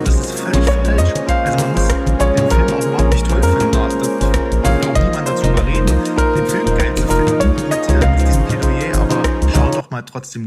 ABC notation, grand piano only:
X:1
M:4/4
L:1/8
Q:"Swing 16ths" 1/4=98
K:Bbm
V:1 name="Grand piano"
z2 d e f3 d | B3 B4 f | e c2 z B2 z B | d e f4 z2 |]